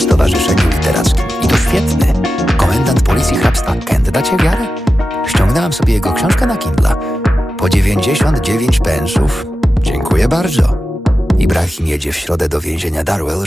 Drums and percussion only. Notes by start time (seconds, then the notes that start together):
0.00 closed hi-hat, shaker
0.11 kick, closed hi-hat, shaker
0.24 closed hi-hat, shaker
0.35 open hi-hat
0.48 closed hi-hat, shaker
0.58 kick, clap, closed hi-hat, shaker
0.72 finger snap, closed hi-hat, shaker
0.82 open hi-hat
0.96 closed hi-hat, shaker
1.06 kick, closed hi-hat, shaker
1.19 closed hi-hat, shaker
1.30 open hi-hat
1.43 closed hi-hat, shaker
1.53 kick, clap, closed hi-hat, shaker
1.67 shaker
1.77 open hi-hat
1.90 closed hi-hat, shaker
2.01 kick, closed hi-hat, shaker
2.14 closed hi-hat, shaker
2.25 open hi-hat
2.38 closed hi-hat, shaker
2.49 kick, clap, closed hi-hat, shaker
2.62 finger snap, closed hi-hat, shaker
2.72 open hi-hat
2.86 closed hi-hat, shaker
2.96 kick, closed hi-hat, shaker
3.10 clap, closed hi-hat, shaker
3.20 open hi-hat
3.33 closed hi-hat, shaker
3.44 kick, clap, closed hi-hat, shaker
3.58 shaker
3.68 open hi-hat
3.81 closed hi-hat, shaker
3.92 kick, closed hi-hat, shaker
4.05 closed hi-hat, shaker
4.16 open hi-hat
4.29 closed hi-hat, shaker
4.40 kick, clap, closed hi-hat, shaker
4.53 finger snap, closed hi-hat, shaker
4.63 open hi-hat
4.77 closed hi-hat, shaker
4.87 kick, closed hi-hat, shaker
5.00 closed hi-hat, shaker
5.11 open hi-hat
5.24 closed hi-hat, shaker
5.35 kick, clap, closed hi-hat, shaker
5.49 shaker
5.59 open hi-hat
5.72 closed hi-hat, shaker
5.82 kick, closed hi-hat, shaker
5.96 closed hi-hat, shaker
6.06 open hi-hat
6.19 closed hi-hat, shaker
6.30 kick, clap, closed hi-hat, shaker
6.44 finger snap, closed hi-hat, shaker
6.54 open hi-hat
6.67 closed hi-hat, shaker
6.78 kick, closed hi-hat, shaker
6.91 closed hi-hat, shaker
7.02 open hi-hat
7.15 closed hi-hat, shaker
7.25 kick, clap, closed hi-hat
7.39 shaker
7.49 open hi-hat
7.62 closed hi-hat, shaker
7.73 kick, closed hi-hat
7.86 closed hi-hat, shaker
7.97 open hi-hat
8.10 closed hi-hat, shaker
8.21 kick, clap
8.34 finger snap, closed hi-hat
8.44 open hi-hat
8.58 closed hi-hat, shaker
8.68 kick
8.82 closed hi-hat, shaker
8.92 open hi-hat
9.06 closed hi-hat, shaker
9.16 kick, clap
9.40 open hi-hat
9.53 closed hi-hat, shaker
9.63 kick
9.77 kick
9.87 open hi-hat
10.01 finger snap, closed hi-hat, shaker
10.11 kick, clap
10.24 finger snap
10.35 open hi-hat
10.48 closed hi-hat, shaker
10.59 kick
10.72 clap
10.82 open hi-hat
10.96 closed hi-hat, shaker
11.06 kick, clap
11.30 kick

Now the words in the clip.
Stowarzyszeniu Literackim. I to świetny. Komendant Policji Hrabstwa Kent da cię wiarę? Ściągnęłam sobie jego książkę na Kindla. Po 99 pensów. Dziękuję bardzo. Ibrahim jedzie w środę do więzienia Darwell,